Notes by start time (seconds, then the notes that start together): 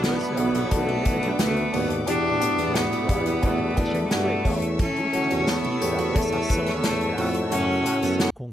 Already playing: B1 B3 D4 F#4 A4 B4 F#5 B5 D6
0.03 B3 D4 F#4 B4, snare, closed hi-hat
0.21 E4
0.37 B1 B3 D4 F#4 B4, closed hi-hat
0.55 F#4, closed hi-hat
0.71 B1 A3 B3 D4 F#4 A4, kick, closed hi-hat
0.89 E4
1.05 B1 B3 D4 F#4 B4, kick, closed hi-hat
1.23 D4, closed hi-hat
1.39 D2 A3 B3 D4 F#4 B4, snare, closed hi-hat
1.57 closed hi-hat
1.73 D#2 B3 D4 F#4 B4, open hi-hat
1.90 closed hi-hat
2.07 E2 B2 G3 B3 D4 E4 G4 E5 B5, closed hi-hat
2.41 B3 D4 E4 G4, closed hi-hat
2.58 E2 B3, closed hi-hat
2.74 B3 D4 E4 F#4, snare, closed hi-hat
2.92 A3, closed hi-hat
3.09 E2 B3 D4 E4 G4, kick, closed hi-hat
3.26 B3, closed hi-hat
3.42 E2 A3 B3 D4 E4 F#4, kick, closed hi-hat
3.77 E2 B3 D4 E4 A4, kick, closed hi-hat
3.94 closed hi-hat
4.10 G2 A3 B3 D4 E4 F#4, snare, closed hi-hat
4.44 E2 E3 A3 C#4 E4 A4 C#6 E6, kick, open hi-hat
4.62 closed hi-hat
4.79 C#4 A4, kick, closed hi-hat
4.96 closed hi-hat
5.12 A3 C#4 E4 F#4, closed hi-hat
5.30 E2 F#4, closed hi-hat
5.46 A3 B3 C#4 E4 A4, snare, closed hi-hat
5.64 E4
5.81 E2 A3 C#4 E4 G4, closed hi-hat
5.99 F#4, closed hi-hat
6.14 E2 A3 C#4 E4 A4, kick, closed hi-hat
6.32 E4, closed hi-hat
6.48 E2 A3 C#4 E4 B4, kick, closed hi-hat
6.66 C#4, snare, closed hi-hat
6.77 B3
6.82 E2 A3 C#4 E4 A4, snare, closed hi-hat
7.01 closed hi-hat
7.17 F2 A3 B3 C#4 E4 F#4, open hi-hat
7.34 closed hi-hat
7.50 F#2 C#3 A3 C#4 E4 F#4 F#5, closed hi-hat
7.85 A3 C#4 E4 F#4, closed hi-hat
8.02 F#2 B3, closed hi-hat
8.18 A3 B3 C#4 E4 F#4, snare, closed hi-hat